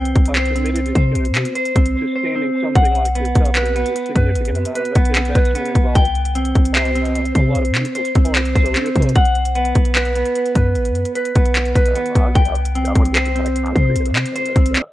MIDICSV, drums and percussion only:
0, 0, Header, 1, 2, 480
1, 0, Start_track
1, 0, Tempo, 400000
1, 1386, Time_signature, 4, 2, 24, 8
1, 17789, End_track
2, 0, Start_track
2, 0, Title_t, "Drums"
2, 63, Note_on_c, 9, 42, 61
2, 183, Note_off_c, 9, 42, 0
2, 186, Note_on_c, 9, 42, 74
2, 187, Note_on_c, 9, 36, 98
2, 306, Note_off_c, 9, 42, 0
2, 307, Note_off_c, 9, 36, 0
2, 307, Note_on_c, 9, 42, 74
2, 423, Note_off_c, 9, 42, 0
2, 423, Note_on_c, 9, 42, 76
2, 427, Note_on_c, 9, 39, 118
2, 543, Note_off_c, 9, 42, 0
2, 547, Note_off_c, 9, 39, 0
2, 547, Note_on_c, 9, 42, 54
2, 667, Note_off_c, 9, 42, 0
2, 668, Note_on_c, 9, 42, 67
2, 787, Note_off_c, 9, 42, 0
2, 787, Note_on_c, 9, 42, 58
2, 907, Note_off_c, 9, 42, 0
2, 907, Note_on_c, 9, 42, 84
2, 1027, Note_off_c, 9, 42, 0
2, 1029, Note_on_c, 9, 42, 46
2, 1145, Note_on_c, 9, 36, 90
2, 1147, Note_off_c, 9, 42, 0
2, 1147, Note_on_c, 9, 42, 72
2, 1265, Note_off_c, 9, 36, 0
2, 1267, Note_off_c, 9, 42, 0
2, 1385, Note_on_c, 9, 42, 82
2, 1503, Note_off_c, 9, 42, 0
2, 1503, Note_on_c, 9, 42, 59
2, 1623, Note_off_c, 9, 42, 0
2, 1623, Note_on_c, 9, 42, 56
2, 1625, Note_on_c, 9, 39, 103
2, 1743, Note_off_c, 9, 42, 0
2, 1743, Note_on_c, 9, 42, 77
2, 1745, Note_off_c, 9, 39, 0
2, 1863, Note_off_c, 9, 42, 0
2, 1865, Note_on_c, 9, 42, 81
2, 1983, Note_off_c, 9, 42, 0
2, 1983, Note_on_c, 9, 42, 61
2, 2103, Note_off_c, 9, 42, 0
2, 2105, Note_on_c, 9, 46, 92
2, 2106, Note_on_c, 9, 36, 94
2, 2106, Note_on_c, 9, 42, 73
2, 2225, Note_off_c, 9, 42, 0
2, 2225, Note_off_c, 9, 46, 0
2, 2225, Note_on_c, 9, 42, 71
2, 2226, Note_off_c, 9, 36, 0
2, 2345, Note_off_c, 9, 42, 0
2, 3305, Note_on_c, 9, 36, 124
2, 3305, Note_on_c, 9, 42, 82
2, 3423, Note_off_c, 9, 42, 0
2, 3423, Note_on_c, 9, 42, 60
2, 3425, Note_off_c, 9, 36, 0
2, 3543, Note_off_c, 9, 42, 0
2, 3543, Note_on_c, 9, 42, 57
2, 3663, Note_off_c, 9, 42, 0
2, 3665, Note_on_c, 9, 42, 80
2, 3785, Note_off_c, 9, 42, 0
2, 3786, Note_on_c, 9, 42, 82
2, 3903, Note_off_c, 9, 42, 0
2, 3903, Note_on_c, 9, 42, 62
2, 4023, Note_off_c, 9, 42, 0
2, 4025, Note_on_c, 9, 42, 71
2, 4026, Note_on_c, 9, 36, 99
2, 4145, Note_off_c, 9, 42, 0
2, 4145, Note_on_c, 9, 42, 75
2, 4146, Note_off_c, 9, 36, 0
2, 4262, Note_off_c, 9, 42, 0
2, 4262, Note_on_c, 9, 42, 78
2, 4266, Note_on_c, 9, 39, 113
2, 4382, Note_off_c, 9, 42, 0
2, 4385, Note_on_c, 9, 42, 52
2, 4386, Note_off_c, 9, 39, 0
2, 4505, Note_off_c, 9, 42, 0
2, 4508, Note_on_c, 9, 42, 68
2, 4626, Note_off_c, 9, 42, 0
2, 4626, Note_on_c, 9, 42, 58
2, 4746, Note_off_c, 9, 42, 0
2, 4746, Note_on_c, 9, 42, 83
2, 4866, Note_off_c, 9, 42, 0
2, 4867, Note_on_c, 9, 42, 48
2, 4984, Note_on_c, 9, 36, 88
2, 4985, Note_off_c, 9, 42, 0
2, 4985, Note_on_c, 9, 42, 75
2, 5104, Note_off_c, 9, 36, 0
2, 5105, Note_off_c, 9, 42, 0
2, 5225, Note_on_c, 9, 42, 84
2, 5343, Note_off_c, 9, 42, 0
2, 5343, Note_on_c, 9, 42, 61
2, 5463, Note_off_c, 9, 42, 0
2, 5463, Note_on_c, 9, 42, 56
2, 5583, Note_off_c, 9, 42, 0
2, 5583, Note_on_c, 9, 42, 76
2, 5703, Note_off_c, 9, 42, 0
2, 5705, Note_on_c, 9, 42, 80
2, 5822, Note_off_c, 9, 42, 0
2, 5822, Note_on_c, 9, 42, 63
2, 5942, Note_off_c, 9, 42, 0
2, 5943, Note_on_c, 9, 42, 73
2, 5946, Note_on_c, 9, 36, 94
2, 6063, Note_off_c, 9, 42, 0
2, 6064, Note_on_c, 9, 42, 73
2, 6066, Note_off_c, 9, 36, 0
2, 6182, Note_off_c, 9, 42, 0
2, 6182, Note_on_c, 9, 42, 78
2, 6185, Note_on_c, 9, 39, 115
2, 6302, Note_off_c, 9, 42, 0
2, 6305, Note_off_c, 9, 39, 0
2, 6305, Note_on_c, 9, 42, 51
2, 6425, Note_off_c, 9, 42, 0
2, 6425, Note_on_c, 9, 36, 96
2, 6427, Note_on_c, 9, 42, 66
2, 6545, Note_off_c, 9, 36, 0
2, 6546, Note_off_c, 9, 42, 0
2, 6546, Note_on_c, 9, 42, 59
2, 6666, Note_off_c, 9, 42, 0
2, 6666, Note_on_c, 9, 42, 81
2, 6786, Note_off_c, 9, 42, 0
2, 6788, Note_on_c, 9, 42, 47
2, 6905, Note_on_c, 9, 36, 87
2, 6907, Note_off_c, 9, 42, 0
2, 6907, Note_on_c, 9, 42, 74
2, 7025, Note_off_c, 9, 36, 0
2, 7027, Note_off_c, 9, 42, 0
2, 7145, Note_on_c, 9, 42, 79
2, 7146, Note_on_c, 9, 36, 124
2, 7264, Note_off_c, 9, 42, 0
2, 7264, Note_on_c, 9, 42, 58
2, 7266, Note_off_c, 9, 36, 0
2, 7384, Note_off_c, 9, 42, 0
2, 7384, Note_on_c, 9, 42, 55
2, 7504, Note_off_c, 9, 42, 0
2, 7505, Note_on_c, 9, 42, 78
2, 7625, Note_off_c, 9, 42, 0
2, 7625, Note_on_c, 9, 42, 81
2, 7743, Note_off_c, 9, 42, 0
2, 7743, Note_on_c, 9, 42, 63
2, 7863, Note_off_c, 9, 42, 0
2, 7867, Note_on_c, 9, 36, 96
2, 7867, Note_on_c, 9, 42, 74
2, 7986, Note_off_c, 9, 42, 0
2, 7986, Note_on_c, 9, 42, 73
2, 7987, Note_off_c, 9, 36, 0
2, 8103, Note_off_c, 9, 42, 0
2, 8103, Note_on_c, 9, 42, 77
2, 8107, Note_on_c, 9, 39, 115
2, 8223, Note_off_c, 9, 42, 0
2, 8226, Note_on_c, 9, 42, 52
2, 8227, Note_off_c, 9, 39, 0
2, 8346, Note_off_c, 9, 42, 0
2, 8348, Note_on_c, 9, 42, 69
2, 8467, Note_off_c, 9, 42, 0
2, 8467, Note_on_c, 9, 42, 58
2, 8587, Note_off_c, 9, 42, 0
2, 8588, Note_on_c, 9, 42, 83
2, 8708, Note_off_c, 9, 42, 0
2, 8708, Note_on_c, 9, 42, 48
2, 8825, Note_on_c, 9, 36, 90
2, 8827, Note_off_c, 9, 42, 0
2, 8827, Note_on_c, 9, 42, 74
2, 8945, Note_off_c, 9, 36, 0
2, 8947, Note_off_c, 9, 42, 0
2, 9065, Note_on_c, 9, 42, 82
2, 9183, Note_off_c, 9, 42, 0
2, 9183, Note_on_c, 9, 42, 60
2, 9303, Note_off_c, 9, 42, 0
2, 9303, Note_on_c, 9, 42, 57
2, 9305, Note_on_c, 9, 39, 102
2, 9423, Note_off_c, 9, 42, 0
2, 9423, Note_on_c, 9, 42, 79
2, 9425, Note_off_c, 9, 39, 0
2, 9543, Note_off_c, 9, 42, 0
2, 9544, Note_on_c, 9, 42, 80
2, 9663, Note_off_c, 9, 42, 0
2, 9663, Note_on_c, 9, 42, 62
2, 9783, Note_off_c, 9, 42, 0
2, 9784, Note_on_c, 9, 42, 73
2, 9784, Note_on_c, 9, 46, 95
2, 9786, Note_on_c, 9, 36, 99
2, 9904, Note_off_c, 9, 42, 0
2, 9904, Note_off_c, 9, 46, 0
2, 9904, Note_on_c, 9, 42, 74
2, 9906, Note_off_c, 9, 36, 0
2, 10021, Note_off_c, 9, 42, 0
2, 10021, Note_on_c, 9, 42, 76
2, 10025, Note_on_c, 9, 39, 118
2, 10141, Note_off_c, 9, 42, 0
2, 10145, Note_off_c, 9, 39, 0
2, 10145, Note_on_c, 9, 42, 52
2, 10265, Note_off_c, 9, 42, 0
2, 10265, Note_on_c, 9, 36, 93
2, 10267, Note_on_c, 9, 42, 71
2, 10385, Note_off_c, 9, 36, 0
2, 10387, Note_off_c, 9, 42, 0
2, 10387, Note_on_c, 9, 42, 58
2, 10506, Note_on_c, 9, 39, 97
2, 10507, Note_off_c, 9, 42, 0
2, 10507, Note_on_c, 9, 42, 83
2, 10626, Note_off_c, 9, 39, 0
2, 10627, Note_off_c, 9, 42, 0
2, 10628, Note_on_c, 9, 42, 47
2, 10744, Note_off_c, 9, 42, 0
2, 10744, Note_on_c, 9, 42, 62
2, 10745, Note_on_c, 9, 36, 86
2, 10824, Note_off_c, 9, 42, 0
2, 10824, Note_on_c, 9, 42, 64
2, 10865, Note_off_c, 9, 36, 0
2, 10904, Note_off_c, 9, 42, 0
2, 10904, Note_on_c, 9, 42, 61
2, 10983, Note_off_c, 9, 42, 0
2, 10983, Note_on_c, 9, 42, 79
2, 10985, Note_on_c, 9, 36, 124
2, 11103, Note_off_c, 9, 42, 0
2, 11103, Note_on_c, 9, 42, 61
2, 11105, Note_off_c, 9, 36, 0
2, 11222, Note_off_c, 9, 42, 0
2, 11222, Note_on_c, 9, 42, 57
2, 11342, Note_off_c, 9, 42, 0
2, 11343, Note_on_c, 9, 42, 79
2, 11463, Note_off_c, 9, 42, 0
2, 11465, Note_on_c, 9, 42, 79
2, 11583, Note_off_c, 9, 42, 0
2, 11583, Note_on_c, 9, 42, 64
2, 11703, Note_off_c, 9, 42, 0
2, 11705, Note_on_c, 9, 42, 72
2, 11706, Note_on_c, 9, 36, 98
2, 11824, Note_off_c, 9, 42, 0
2, 11824, Note_on_c, 9, 42, 74
2, 11826, Note_off_c, 9, 36, 0
2, 11942, Note_off_c, 9, 42, 0
2, 11942, Note_on_c, 9, 42, 76
2, 11946, Note_on_c, 9, 39, 116
2, 12062, Note_off_c, 9, 42, 0
2, 12064, Note_on_c, 9, 42, 50
2, 12066, Note_off_c, 9, 39, 0
2, 12184, Note_off_c, 9, 42, 0
2, 12186, Note_on_c, 9, 42, 69
2, 12306, Note_off_c, 9, 42, 0
2, 12306, Note_on_c, 9, 42, 58
2, 12426, Note_off_c, 9, 42, 0
2, 12426, Note_on_c, 9, 42, 83
2, 12546, Note_off_c, 9, 42, 0
2, 12547, Note_on_c, 9, 42, 48
2, 12664, Note_on_c, 9, 36, 90
2, 12665, Note_off_c, 9, 42, 0
2, 12665, Note_on_c, 9, 42, 74
2, 12784, Note_off_c, 9, 36, 0
2, 12785, Note_off_c, 9, 42, 0
2, 12904, Note_on_c, 9, 42, 80
2, 13022, Note_off_c, 9, 42, 0
2, 13022, Note_on_c, 9, 42, 59
2, 13142, Note_off_c, 9, 42, 0
2, 13142, Note_on_c, 9, 42, 58
2, 13262, Note_off_c, 9, 42, 0
2, 13263, Note_on_c, 9, 42, 78
2, 13383, Note_off_c, 9, 42, 0
2, 13385, Note_on_c, 9, 42, 80
2, 13503, Note_off_c, 9, 42, 0
2, 13503, Note_on_c, 9, 42, 63
2, 13623, Note_off_c, 9, 42, 0
2, 13625, Note_on_c, 9, 42, 70
2, 13626, Note_on_c, 9, 36, 99
2, 13745, Note_off_c, 9, 42, 0
2, 13746, Note_off_c, 9, 36, 0
2, 13746, Note_on_c, 9, 42, 72
2, 13863, Note_off_c, 9, 42, 0
2, 13863, Note_on_c, 9, 42, 77
2, 13867, Note_on_c, 9, 39, 117
2, 13983, Note_off_c, 9, 42, 0
2, 13986, Note_on_c, 9, 42, 54
2, 13987, Note_off_c, 9, 39, 0
2, 14105, Note_on_c, 9, 36, 93
2, 14106, Note_off_c, 9, 42, 0
2, 14108, Note_on_c, 9, 42, 68
2, 14225, Note_off_c, 9, 36, 0
2, 14227, Note_off_c, 9, 42, 0
2, 14227, Note_on_c, 9, 42, 58
2, 14347, Note_off_c, 9, 42, 0
2, 14347, Note_on_c, 9, 42, 84
2, 14467, Note_off_c, 9, 42, 0
2, 14469, Note_on_c, 9, 42, 48
2, 14585, Note_on_c, 9, 36, 92
2, 14588, Note_off_c, 9, 42, 0
2, 14588, Note_on_c, 9, 42, 73
2, 14705, Note_off_c, 9, 36, 0
2, 14708, Note_off_c, 9, 42, 0
2, 14826, Note_on_c, 9, 36, 120
2, 14826, Note_on_c, 9, 42, 78
2, 14945, Note_off_c, 9, 42, 0
2, 14945, Note_on_c, 9, 42, 58
2, 14946, Note_off_c, 9, 36, 0
2, 15065, Note_off_c, 9, 42, 0
2, 15065, Note_on_c, 9, 42, 57
2, 15185, Note_off_c, 9, 42, 0
2, 15185, Note_on_c, 9, 42, 78
2, 15305, Note_off_c, 9, 42, 0
2, 15306, Note_on_c, 9, 42, 81
2, 15424, Note_off_c, 9, 42, 0
2, 15424, Note_on_c, 9, 42, 62
2, 15544, Note_off_c, 9, 42, 0
2, 15546, Note_on_c, 9, 42, 74
2, 15547, Note_on_c, 9, 36, 96
2, 15665, Note_off_c, 9, 42, 0
2, 15665, Note_on_c, 9, 42, 76
2, 15667, Note_off_c, 9, 36, 0
2, 15783, Note_off_c, 9, 42, 0
2, 15783, Note_on_c, 9, 42, 80
2, 15787, Note_on_c, 9, 39, 118
2, 15903, Note_off_c, 9, 42, 0
2, 15906, Note_on_c, 9, 42, 54
2, 15907, Note_off_c, 9, 39, 0
2, 16026, Note_off_c, 9, 42, 0
2, 16029, Note_on_c, 9, 42, 69
2, 16149, Note_off_c, 9, 42, 0
2, 16149, Note_on_c, 9, 42, 58
2, 16269, Note_off_c, 9, 42, 0
2, 16269, Note_on_c, 9, 42, 81
2, 16389, Note_off_c, 9, 42, 0
2, 16389, Note_on_c, 9, 42, 47
2, 16505, Note_on_c, 9, 36, 86
2, 16509, Note_off_c, 9, 42, 0
2, 16509, Note_on_c, 9, 42, 73
2, 16625, Note_off_c, 9, 36, 0
2, 16629, Note_off_c, 9, 42, 0
2, 16746, Note_on_c, 9, 42, 81
2, 16865, Note_off_c, 9, 42, 0
2, 16865, Note_on_c, 9, 42, 59
2, 16985, Note_off_c, 9, 42, 0
2, 16985, Note_on_c, 9, 42, 55
2, 16986, Note_on_c, 9, 39, 100
2, 17105, Note_off_c, 9, 42, 0
2, 17105, Note_on_c, 9, 42, 76
2, 17106, Note_off_c, 9, 39, 0
2, 17225, Note_off_c, 9, 42, 0
2, 17226, Note_on_c, 9, 42, 78
2, 17345, Note_off_c, 9, 42, 0
2, 17345, Note_on_c, 9, 42, 63
2, 17465, Note_off_c, 9, 42, 0
2, 17467, Note_on_c, 9, 36, 94
2, 17467, Note_on_c, 9, 42, 72
2, 17467, Note_on_c, 9, 46, 97
2, 17587, Note_off_c, 9, 36, 0
2, 17587, Note_off_c, 9, 42, 0
2, 17587, Note_off_c, 9, 46, 0
2, 17587, Note_on_c, 9, 42, 73
2, 17703, Note_off_c, 9, 42, 0
2, 17703, Note_on_c, 9, 42, 79
2, 17707, Note_on_c, 9, 39, 116
2, 17789, Note_off_c, 9, 39, 0
2, 17789, Note_off_c, 9, 42, 0
2, 17789, End_track
0, 0, End_of_file